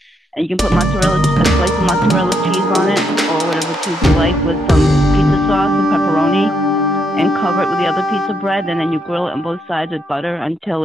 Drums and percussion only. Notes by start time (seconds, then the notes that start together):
0.59 kick, closed hi-hat
0.72 high conga, low conga
0.81 closed hi-hat
1.02 closed hi-hat, high conga
1.24 kick, closed hi-hat
1.36 high conga, low conga
1.46 snare, closed hi-hat
1.67 closed hi-hat
1.80 high conga
1.89 closed hi-hat
2.02 low conga
2.10 kick, closed hi-hat, high conga
2.32 kick, closed hi-hat
2.45 high conga
2.54 closed hi-hat
2.75 closed hi-hat, high conga
2.97 kick, snare, closed hi-hat
3.09 high conga, low conga
3.18 snare, closed hi-hat
3.40 closed hi-hat
3.52 kick, high conga
3.62 closed hi-hat
3.74 kick
3.83 closed hi-hat, high conga
4.05 kick, snare
4.69 kick, crash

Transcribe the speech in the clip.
and you can put mozzarella, a slice of mozzarella cheese on it, or whatever cheese you like, with some pizza sauce and pepperoni, and cover it with the other piece of bread, and then you grill it on both sides with butter until